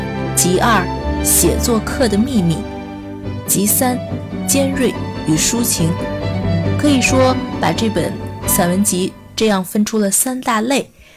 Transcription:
Already playing: cello section A4, violin section G5
0.03 viola section E3 E4, violin section G4 E5
0.14 double bass section C2, viola section G3 C4, violin section E4 C5, cello section G4
0.24 viola section E3 E4, violin section G4 E5
0.35 viola section G3 C4, violin section E4 C5
0.45 viola section E3 E4, violin section G4 E5
0.55 double bass section C2, viola section E3 C4, violin section E4 A4 A5, cello section E4
0.76 viola section F#3
0.98 double bass section D2, viola section G3 B3, cello section D4, violin section D4 D5
1.19 violin section G5
1.42 double bass section D2, viola section A3 C4, cello section C4, violin section D4 D5 E5
1.64 violin section F#5
1.87 double bass section G1, viola section G3 B3, cello section B3, violin section D4 D5 F#5
2.32 viola section G3 B3, violin section D4 D5 G5
3.23 double bass section G1, cello section B2, viola section G3 B3, violin section D4 B4 D5
3.45 double bass section G1, cello section D3, viola section G3 B3, violin section D4 D5
3.67 double bass section G1, cello section E3, viola section G3 B3, violin section D4 D5 E5
3.78 cello section F#3, violin section F#5
3.88 double bass section G1, cello section E3, viola section G3 B3, violin section D4 D5 E5
4.09 double bass section G1, cello section D3, viola section G3 B3, violin section D4 D5
4.30 double bass section G1, cello section F#3, viola section G3 B3, violin section D4 D5 F#5
4.52 double bass section G1, viola section F#3 C4, violin section D4 D5
4.72 double bass section G1, viola section F#3 C4, cello section B3, violin section D4 D5 B5
4.94 double bass section G1, viola section F#3 C4, cello section A3, violin section D4 D5 A5
5.14 double bass section G1, viola section F#3 C4, violin section D4 D5
5.35 double bass section G1, viola section F#3 C4, violin section D4 D5
5.56 double bass section G1, viola section F#3 C4, violin section D4 D5
5.77 double bass section G1, cello section B2, viola section G3 B3, violin section D4 B4 D5
5.99 double bass section G1, cello section D3, viola section G3 B3, violin section D4 D5
6.21 double bass section G1, cello section E3, viola section G3 B3, violin section D4 D5 E5
6.32 cello section F#3, violin section F#5
6.42 double bass section G1, cello section E3, viola section G3 B3, violin section D4 D5 E5
6.64 double bass section G1, cello section D3, viola section G3 B3, violin section D4 D5
6.85 double bass section G1, cello section F#3, viola section G3 B3, violin section D4 D5 F#5
7.07 double bass section G1, viola section F#3 C4, violin section D4 D5
7.30 double bass section G1, viola section F#3 C4, cello section B3, violin section D4 D5 B5
7.52 double bass section G1, viola section F#3 C4, cello section A3, violin section D4 D5 A5
7.74 double bass section G1, viola section F#3 C4, violin section D4 D5
7.97 double bass section G1, viola section F#3 C4, violin section D4 D5
8.20 double bass section G1, viola section F#3 C4, violin section D4 D5
8.43 double bass section G1, viola section G3 D4, cello section B3, violin section D4 D5 B5

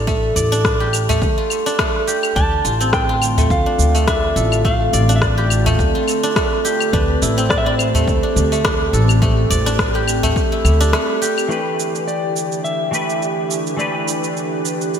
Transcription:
Already playing: upright bass A1, guzheng B3 D4 F4 A4
0.07 guzheng A3, kick, cabasa
0.36 upright bass A1, guzheng D5, udu, cabasa
0.52 guzheng D4, cabasa
0.65 kick, cross-stick, cabasa
0.80 guzheng G4
0.93 cabasa, claves
1.09 guzheng A3, udu, cabasa
1.22 upright bass D2, kick, cabasa
1.38 guzheng F4
1.50 cabasa, claves
1.66 guzheng D4, cabasa
1.79 guzheng A3, kick, cross-stick, cabasa
2.07 guzheng G4, cabasa
2.23 cabasa, claves
2.36 upright bass D2, analog synth pad D3, guzheng D4, electric slide guitar A5, kick, cabasa
2.60 analog synth pad A3 F4
2.65 upright bass A1, guzheng F4, cabasa
2.80 guzheng C4, cabasa
2.85 analog synth pad C4
2.93 electric slide guitar G5, kick, cross-stick, cabasa
3.09 guzheng F4
3.22 cabasa, claves
3.38 guzheng A3, udu, cabasa
3.50 upright bass D2, electric slide guitar F5, kick, cabasa
3.66 guzheng D4
3.79 upright bass D2, cabasa
3.95 guzheng A3, cabasa
4.08 guzheng D4, electric slide guitar E5, kick, cross-stick, cabasa
4.36 upright bass A1, guzheng A4, cabasa
4.52 cabasa, claves
4.65 guzheng A3, electric slide guitar F5, kick, cabasa
4.93 upright bass A1, guzheng D5, cabasa
5.09 guzheng D4, cabasa
5.16 electric slide guitar E5
5.22 electric slide guitar D5, kick, cross-stick, cabasa
5.38 guzheng G4
5.50 cabasa, claves
5.66 guzheng A3, udu, cabasa
5.79 upright bass D2, kick, cabasa
5.95 guzheng F4
6.08 cabasa, claves
6.23 guzheng D4, cabasa
6.36 guzheng A3, kick, cross-stick, cabasa
6.65 guzheng G4, cabasa
6.80 cabasa, claves
6.93 upright bass D2, guzheng D4, electric slide guitar B4, kick, cabasa
7.17 analog synth pad G4
7.22 upright bass A1, guzheng E4, cabasa
7.38 guzheng C4, cabasa
7.50 electric slide guitar D5, kick, cross-stick, cabasa
7.58 electric slide guitar E5
7.66 guzheng E4, electric slide guitar D5
7.78 electric slide guitar C5, cabasa, claves
7.94 guzheng A3, udu, cabasa
8.08 upright bass D2, kick, cabasa
8.23 guzheng D4
8.36 upright bass D2, cabasa
8.52 guzheng A3, cabasa
8.65 guzheng D4, kick, cross-stick, cabasa
8.93 upright bass A1, guzheng A4, cabasa
9.09 cabasa, claves
9.22 guzheng A3, kick, cabasa
9.50 upright bass A1, guzheng D5, udu, cabasa
9.66 guzheng D4, cross-stick, cabasa
9.79 kick, cross-stick, cabasa
9.95 guzheng G4
10.08 cabasa, claves
10.23 guzheng A3, udu, cabasa
10.36 kick, cabasa
10.52 guzheng E4
10.65 upright bass D2, cabasa, claves
10.80 guzheng D4, cabasa
10.93 guzheng A3, cross-stick, cabasa
11.22 guzheng G4, cabasa
11.38 cabasa, claves
11.48 analog synth pad D3, clean electric guitar E3 A3 D4 G4, electric slide guitar B4, singing bowl G5, cabasa
11.52 clean electric guitar B4
11.80 cabasa
11.95 cabasa
12.00 analog synth pad D4
12.08 electric slide guitar D5, cabasa
12.36 cabasa
12.52 cabasa
12.64 electric slide guitar E5, cabasa
12.91 clean electric guitar E3 A3 D4 G4 B4, cabasa
13.10 cabasa
13.18 analog synth pad B4
13.22 cabasa
13.51 cabasa
13.67 cabasa
13.77 clean electric guitar E3 A3 D4 G4, electric slide guitar D5, cabasa
13.81 clean electric guitar B4
14.08 cabasa
14.24 cabasa
14.37 cabasa
14.65 cabasa
14.81 cabasa
14.94 cabasa

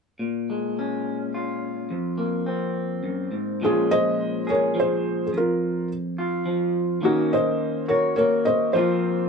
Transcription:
0.19 clean electric guitar A#2
0.50 clean electric guitar G#3
0.79 clean electric guitar C#4
1.34 clean electric guitar F4
1.91 clean electric guitar F2
2.18 clean electric guitar A#3
2.46 clean electric guitar C4
3.04 clean electric guitar F#2
3.32 clean electric guitar G#2
3.62 clean electric guitar A#2 F3 G#3 C#4, felt piano F4 G#4
3.91 felt piano C5 D#5
4.47 clean electric guitar G#4, felt piano A#4 C#5
4.75 clean electric guitar F3
4.80 felt piano G#4 C5
5.27 felt piano G#4
5.33 clean electric guitar F2
5.37 felt piano F4 A#4
6.18 clean electric guitar F4
6.46 clean electric guitar F3
7.01 clean electric guitar D#3 A#3 C#4, felt piano D#4 F#4
7.33 felt piano C5 D#5
7.88 clean electric guitar F#4, felt piano A#4 C#5
8.16 clean electric guitar A#3, felt piano A#4 C#5
8.45 felt piano C5 D#5
8.73 clean electric guitar F2 F3 A#3 C4 F4, felt piano F4 C5

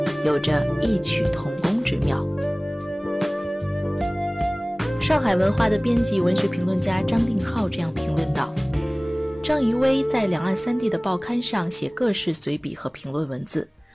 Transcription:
Already playing: tine electric piano D3 D4 E4 F4 G4 C5, analog synth lead D5
0.05 snare, clap, closed hi-hat
0.28 muted fingered electric bass stroke
0.45 fingered electric bass B1, open hi-hat
0.67 tine electric piano D3 D4 E4 F4 A4
0.81 analog synth lead C5, kick, closed hi-hat
0.86 muted fingered electric bass stroke
1.07 fingered electric bass A1
1.23 kick, closed hi-hat
1.64 muted fingered electric bass stroke, snare, clap, closed hi-hat
1.85 fingered electric bass C2
2.02 fingered electric bass G1, tine electric piano G3 D4 F4 A4, kick, closed hi-hat
2.06 tine electric piano B4
2.12 tine electric piano C5
2.37 analog synth lead C#5, closed hi-hat
2.43 analog synth lead D5
2.80 closed hi-hat
3.03 tine electric piano G3 D4 F4 A4 B4, muted fingered electric bass stroke
3.20 snare, clap, closed hi-hat
3.44 muted fingered electric bass stroke
3.60 fingered electric bass G1, closed hi-hat
3.82 tine electric piano G3 D4 F4 A4 B4
3.97 kick, closed hi-hat
4.01 analog synth lead F5
4.39 kick, closed hi-hat
4.79 fingered electric bass A#1, tine electric piano A#2 F3 C#4 D#4 G#4 A#4, analog synth lead C5, snare, clap, closed hi-hat
4.89 tine electric piano C5
5.01 fingered electric bass G#1, kick
5.19 closed hi-hat
5.41 fingered electric bass G1
5.57 fingered electric bass A1, tine electric piano A2 E3 C4 D4 G4, kick, closed hi-hat
5.62 tine electric piano C5
5.97 kick, closed hi-hat
6.20 tine electric piano A2 E3 C4 D4 G4 C5, muted fingered electric bass stroke
6.37 snare, clap, closed hi-hat
6.60 muted fingered electric bass stroke
6.77 fingered electric bass G1, closed hi-hat
6.98 tine electric piano A2 E3 B3 D4 G4 C5
7.05 tine electric piano C4
7.17 muted fingered electric bass stroke, kick, snare
7.38 fingered electric bass E2, snare
7.56 snare
7.78 snare
7.95 fingered electric bass D#2, tine electric piano D#3 D#4 F#4 C#5 F5, snare
8.17 fingered electric bass C#2, tine electric piano F#5, snare
8.35 snare
8.56 fingered electric bass C2, snare
8.70 tine electric piano D3 D4, kick, crash
8.74 fingered electric bass D2, tine electric piano E4, analog synth lead A4
8.79 tine electric piano F4 C5

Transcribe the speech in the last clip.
有着异曲同工之妙。上海文化的编辑、文学评论家张定浩这样评论道：“张怡薇在两岸三地的报刊上写各式随笔和评论文字，